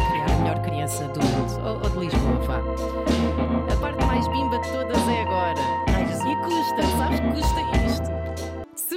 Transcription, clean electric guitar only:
0.27 0.46 F3 medium
0.27 0.47 G#3 medium
0.27 0.47 C4 medium
0.27 0.47 F4 medium
1.20 1.41 G#3 soft
1.20 1.40 C4 soft
1.20 1.39 F4 soft
2.12 2.32 C3 medium
2.12 2.33 E3 medium
2.12 2.33 A#3 medium
2.12 2.34 D#4 medium
3.06 3.28 E3 soft
3.06 3.27 A#3 soft
3.06 3.26 D#4 medium
3.38 3.57 C3 medium
3.38 3.57 E3 medium
3.38 3.58 A#3 medium
3.38 3.59 D#4 medium
3.99 4.19 C3 medium
3.99 4.20 E3 medium
3.99 4.20 A#3 medium
3.99 4.20 D#4 medium
4.93 5.14 E3 soft
4.93 5.13 A#3 soft
4.93 5.13 D#4 soft
5.87 6.06 C3 medium
5.87 6.07 E3 medium
5.87 6.07 A#3 medium
5.87 6.07 D#4 medium
6.79 7.00 E3 soft
6.79 7.00 A#3 soft
6.79 6.99 D#4 medium
7.10 7.30 C3 medium
7.10 7.30 E3 medium
7.10 7.31 A#3 medium
7.10 7.32 D#4 medium
7.73 7.92 C3 medium
7.73 7.92 E3 medium
7.73 7.93 A#3 medium
7.73 7.93 D#4 medium

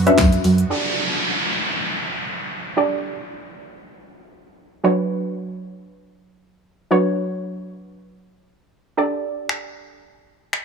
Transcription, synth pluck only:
0.06 0.46 C#4 medium
0.06 0.47 D4 medium
0.06 0.47 F#4 medium
0.06 0.47 B4 medium
0.06 0.47 E5 loud
0.70 2.73 D4 medium
0.70 2.73 G4 medium
0.70 2.73 A4 medium
0.70 2.73 D5 medium
2.77 4.80 D4 medium
2.77 4.80 G4 medium
2.77 4.80 A4 medium
2.77 4.80 D5 medium
4.84 6.87 F#3 medium
4.84 6.87 D4 medium
4.84 6.87 F#4 medium
4.84 6.87 B4 medium
4.84 6.87 C#5 medium
6.91 8.94 F#3 medium
6.91 8.94 D4 medium
6.91 8.94 F#4 medium
6.91 8.94 B4 medium
6.91 8.94 C#5 medium
8.97 10.64 D4 medium
8.97 10.64 G4 medium
8.97 10.64 A4 medium
8.97 10.64 D5 medium

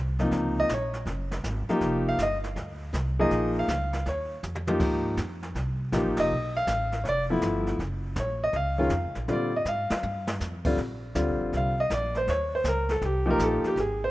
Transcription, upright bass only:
0.00 0.31 C2 medium
0.31 0.68 C#2 medium
0.69 1.05 A#1 medium
1.06 1.42 F#1 medium
1.44 1.67 G#1 medium
1.68 muted upright bass stroke soft
1.81 2.17 F1 medium
2.18 2.55 G1 medium
2.56 2.92 D2 medium
2.93 3.29 C2 medium
3.30 3.67 A#1 medium
3.68 4.04 C#2 medium
4.06 4.42 D#2 medium
4.43 4.79 F2 medium
4.80 5.16 G#2 medium
5.17 5.54 F2 medium
5.55 5.91 C2 medium
5.92 6.06 A#1 medium
6.06 6.18 G#1 medium
6.18 6.30 F1 medium
6.31 6.67 B1 medium
6.67 7.03 A1 medium
7.05 7.41 F1 medium
7.42 7.78 G1 medium
7.79 8.15 F#1 medium
8.16 8.53 A#1 medium
8.53 8.90 C#2 medium
8.90 9.05 F2 medium
9.03 9.16 C#2 medium
9.16 9.28 A#1 medium
9.28 9.64 A#2 medium
9.65 9.88 G#2 medium
9.91 muted upright bass stroke soft
10.03 10.39 G2 medium
10.41 10.77 F2 medium
10.77 11.14 A#1 medium
11.15 11.31 D2 medium
11.29 11.40 A#1 soft
11.40 11.52 G1 medium
11.53 11.89 C2 medium
11.90 12.26 A#1 medium
12.27 12.64 D#2 medium
12.64 13.01 C#2 medium
13.01 13.38 C2 medium
13.38 13.62 A#1 medium
13.64 muted upright bass stroke soft
13.76 14.10 G#1 medium

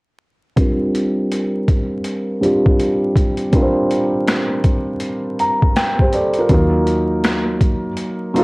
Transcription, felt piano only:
0.56 1.94 G3 medium
0.56 1.94 C4 medium
0.56 1.94 D4 medium
0.56 1.95 F4 medium
0.56 1.95 A#4 medium
2.41 3.44 G3 medium
2.41 3.45 C4 medium
2.41 3.45 D4 medium
2.41 3.46 F4 medium
2.41 3.46 G4 medium
3.52 4.90 G3 medium
3.52 4.90 C4 medium
3.52 4.91 D4 medium
3.52 4.91 F4 medium
3.52 3.63 A#4 medium
3.62 4.95 C5 medium
5.40 5.74 A#5 medium
5.76 6.10 G5 medium
6.01 6.13 G4 medium
6.01 6.12 C5 medium
6.14 6.36 A4 medium
6.14 6.48 D5 medium
6.38 6.50 F4 soft
6.38 6.51 A#4 medium
6.49 7.87 F#3 medium
6.49 7.87 A#3 medium
6.49 7.87 D#4 medium
6.49 7.88 F4 medium
6.49 7.88 A#4 medium
8.34 8.44 F#3 medium
8.34 8.44 A#3 medium
8.34 8.44 D#4 medium
8.34 8.44 F4 medium
8.34 8.44 A4 medium

